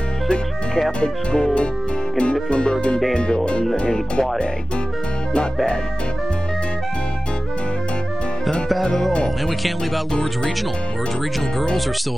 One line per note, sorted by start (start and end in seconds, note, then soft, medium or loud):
0.00 0.49 C2 medium
0.00 0.18 C3 medium
0.00 0.19 G3 medium
0.00 0.18 A#3 medium
0.00 0.16 D#4 medium
0.00 0.19 D#4 medium
0.00 0.19 G4 medium
0.00 0.17 A#4 medium
0.18 0.47 D#4 medium
0.18 0.52 C5 medium
0.30 0.41 C3 medium
0.30 0.41 G3 medium
0.30 0.41 A#3 medium
0.30 0.41 D#4 medium
0.30 0.41 G4 medium
0.49 0.91 G4 medium
0.49 0.94 D#5 medium
0.61 1.12 G1 medium
0.61 0.81 C3 medium
0.61 0.81 G3 medium
0.61 0.82 A#3 medium
0.61 0.82 D#4 medium
0.61 0.82 G4 medium
0.92 1.04 C3 medium
0.92 1.05 G3 medium
0.92 1.04 A#3 medium
0.92 1.05 D#4 medium
0.92 1.10 G4 medium
0.92 1.05 G4 medium
0.92 1.15 D5 medium
1.11 1.43 F4 medium
1.11 1.47 C5 loud
1.24 1.75 G1 medium
1.24 1.44 C3 medium
1.24 1.44 F3 medium
1.24 1.45 C4 medium
1.24 1.44 D4 medium
1.24 1.45 G4 medium
1.44 2.17 C4 medium
1.44 2.20 G4 medium
1.57 1.67 C3 medium
1.57 1.67 F3 medium
1.57 1.67 C4 medium
1.57 1.67 D4 medium
1.57 1.67 G4 medium
1.87 2.38 D2 medium
1.87 2.08 C3 medium
1.87 2.08 F3 medium
1.87 2.08 C4 medium
1.87 2.08 D4 medium
1.87 2.08 G4 medium
2.19 2.30 C3 medium
2.19 2.30 F3 medium
2.19 2.36 C4 medium
2.19 2.30 C4 medium
2.19 2.30 D4 medium
2.19 2.30 G4 medium
2.19 2.40 G#4 medium
2.37 2.68 D#4 medium
2.37 2.70 A#4 medium
2.50 3.01 G#1 medium
2.50 2.71 G#3 medium
2.50 2.71 D#4 medium
2.50 2.71 F4 medium
2.50 2.71 C5 medium
2.70 2.99 D#4 medium
2.70 3.00 C5 medium
2.83 2.94 G#3 medium
2.83 2.94 D#4 medium
2.83 2.94 F4 medium
2.83 2.94 C5 medium
3.01 3.30 G#4 medium
3.01 3.31 D#5 medium
3.14 3.64 F2 medium
3.14 3.35 G#3 medium
3.14 3.35 D#4 medium
3.14 3.35 F4 medium
3.14 3.35 C5 medium
3.46 3.57 G#3 medium
3.46 3.63 D#4 medium
3.46 3.57 D#4 medium
3.46 3.58 F4 medium
3.46 3.63 C5 medium
3.46 3.58 C5 medium
3.65 4.06 D4 medium
3.65 4.06 B4 medium
3.77 4.28 G1 medium
3.77 3.98 D3 medium
3.77 3.98 F3 medium
3.77 3.98 B3 medium
3.77 3.98 D4 medium
3.77 3.98 G4 medium
4.10 4.20 D3 medium
4.10 4.20 F3 medium
4.10 4.20 B3 medium
4.10 4.20 D4 medium
4.10 4.20 G4 medium
4.40 4.91 D2 medium
4.40 4.60 D3 medium
4.40 4.61 F3 medium
4.40 4.61 B3 medium
4.40 4.60 D4 medium
4.40 4.61 G4 medium
4.69 4.82 D3 medium
4.69 4.82 F3 medium
4.69 4.72 G#3 soft
4.69 4.83 B3 medium
4.69 4.91 B3 medium
4.69 4.83 D4 medium
4.69 4.76 F#4 medium
4.69 4.83 G4 medium
4.75 4.91 G4 medium
4.90 5.20 D#4 medium
4.90 5.21 A#4 medium
5.03 5.54 C2 medium
5.03 5.24 C3 medium
5.03 5.23 G3 medium
5.03 5.24 A#3 medium
5.03 5.24 D#4 medium
5.03 5.24 G4 medium
5.22 5.52 D#4 medium
5.22 5.57 C5 medium
5.35 5.46 C3 medium
5.35 5.46 G3 medium
5.35 5.46 A#3 medium
5.35 5.46 D#4 medium
5.35 5.46 G4 medium
5.55 5.99 G4 medium
5.55 6.01 D#5 medium
5.67 6.18 G1 medium
5.67 5.87 C3 medium
5.67 5.87 G3 medium
5.67 5.87 A#3 medium
5.67 5.88 D#4 medium
5.67 5.88 G4 medium
5.98 6.10 C3 medium
5.98 6.10 G3 medium
5.98 6.10 A#3 medium
5.98 6.17 D#4 medium
5.98 6.10 D#4 medium
5.98 6.10 G4 medium
5.98 6.17 C5 medium
6.17 6.46 F4 medium
6.17 6.47 D5 medium
6.30 6.81 F2 medium
6.30 6.51 F3 medium
6.30 6.51 C4 medium
6.30 6.51 D#4 medium
6.30 6.51 G#4 medium
6.48 6.79 G#4 medium
6.48 6.78 D#5 medium
6.62 6.73 F3 medium
6.62 6.73 C4 medium
6.62 6.73 D#4 medium
6.62 6.73 G#4 medium
6.81 7.22 C5 medium
6.81 7.23 G5 medium
6.93 7.44 C2 medium
6.93 7.14 F3 medium
6.93 7.14 C4 medium
6.93 7.14 D#4 medium
6.93 7.14 G#4 medium
7.25 7.36 F3 medium
7.25 7.43 C4 medium
7.25 7.36 C4 medium
7.25 7.37 D#4 medium
7.25 7.48 G#4 medium
7.25 7.37 G#4 medium
7.43 7.75 D4 medium
7.43 7.78 B4 medium
7.56 8.07 G2 medium
7.56 7.77 D3 medium
7.56 7.77 F3 medium
7.56 7.77 B3 medium
7.56 7.77 D4 medium
7.56 7.77 G4 medium
7.75 8.06 F4 medium
7.75 8.09 C5 medium
7.88 7.99 D3 medium
7.88 7.99 F3 medium
7.88 7.99 B3 medium
7.88 7.99 D4 medium
7.88 7.99 G4 medium
8.08 8.39 F4 medium
8.08 8.39 D5 medium
8.20 8.70 D2 medium
8.20 8.40 D3 medium
8.20 8.41 F3 medium
8.20 8.40 B3 medium
8.20 8.41 D4 medium
8.20 8.41 G4 medium
8.39 8.51 D#4 medium
8.39 8.54 C5 medium
8.52 8.63 D3 medium
8.52 8.63 F3 medium
8.52 8.63 B3 medium
8.52 8.71 D4 medium
8.52 8.63 D4 medium
8.52 8.63 G4 medium
8.52 8.74 B4 medium
8.72 9.79 D#4 medium
8.72 9.79 C5 medium
8.83 9.34 C2 medium
8.83 9.03 C3 medium
8.83 9.04 G3 medium
8.83 9.04 A#3 medium
8.83 9.04 D#4 medium
8.83 9.04 G4 medium
9.15 9.26 C3 medium
9.15 9.26 G3 medium
9.15 9.26 A#3 medium
9.15 9.26 D#4 medium
9.15 9.26 G4 medium
9.45 9.96 G2 medium
9.45 9.67 C3 medium
9.45 9.67 G3 medium
9.45 9.67 A#3 medium
9.45 9.67 D#4 medium
9.45 9.67 G4 medium
9.80 9.90 C3 medium
9.80 9.90 G3 medium
9.80 9.90 A#3 medium
9.80 9.90 D#4 medium
9.80 9.90 G4 medium
10.09 10.60 A#1 medium
10.09 10.30 F3 medium
10.09 10.30 G#3 medium
10.09 10.29 D4 medium
10.09 10.27 D4 medium
10.09 10.30 F4 medium
10.09 10.31 G#4 medium
10.09 10.30 A#4 medium
10.28 10.60 D4 medium
10.28 10.63 A#4 medium
10.43 10.53 F3 medium
10.43 10.53 G#3 medium
10.43 10.53 D4 medium
10.43 10.53 F4 medium
10.43 10.53 A#4 medium
10.60 10.92 F4 medium
10.60 10.92 C5 medium
10.73 11.23 F2 medium
10.73 10.93 F3 medium
10.73 10.93 G#3 medium
10.73 10.93 D4 medium
10.73 10.93 F4 medium
10.73 10.93 A#4 medium
10.92 11.04 D4 medium
10.92 11.09 A#4 medium
11.05 11.16 F3 medium
11.05 11.16 G#3 medium
11.05 11.24 D4 medium
11.05 11.16 D4 medium
11.05 11.16 F4 medium
11.05 11.27 G#4 medium
11.05 11.16 A#4 medium
11.23 11.34 D#4 medium
11.23 11.38 C5 medium
11.35 11.86 C2 medium
11.35 11.56 C3 medium
11.35 11.56 G3 medium
11.35 11.56 A#3 medium
11.35 11.53 D#4 medium
11.35 11.56 D#4 medium
11.35 11.56 G4 medium
11.35 11.57 A#4 medium
11.55 11.86 D#4 medium
11.55 11.90 C5 medium
11.68 11.79 C3 medium
11.68 11.78 G3 medium
11.68 11.78 A#3 medium
11.68 11.79 D#4 medium
11.68 11.79 G4 medium
11.86 11.98 G4 medium
11.86 11.98 D#5 medium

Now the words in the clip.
six Catholic schools, and Mifflinburg and Danville in the, in Quad A. Not bad. Not bad at all. And we can't leave out Lourdes Regional. Lourdes Regional girls are still